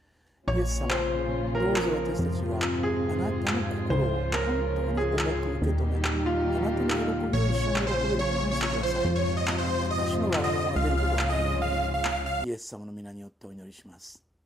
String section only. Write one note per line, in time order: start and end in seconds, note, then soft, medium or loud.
0.47 2.17 A#2 medium
0.47 2.17 C#3 medium
0.47 3.87 F3 medium
0.47 2.17 C#4 medium
0.47 2.17 F4 medium
2.19 5.58 G#2 medium
2.19 3.89 C3 medium
2.19 3.89 C4 medium
2.19 5.58 F4 medium
3.90 5.60 C#3 medium
3.90 5.60 F3 medium
3.90 5.60 C#4 medium
5.61 9.01 A#2 medium
5.61 7.31 D#3 medium
5.61 7.31 G3 medium
5.61 7.31 D#4 medium
5.61 7.31 G4 medium
7.33 9.03 C#3 medium
7.33 12.43 F3 medium
7.33 9.03 C#4 medium
7.33 12.43 F4 medium
9.04 10.74 G#2 medium
9.04 10.74 C3 medium
9.04 10.74 C4 medium
10.76 12.44 G#2 medium
10.76 12.44 C#3 medium
10.76 12.44 C#4 medium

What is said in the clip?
う。イエス様どうぞ私たちがあなたの心を本当に重く受け止めあなたの喜びを一緒に喜べるものにしてください。私のわがままが出ることがないようにイエス様の皆によってお祈りします。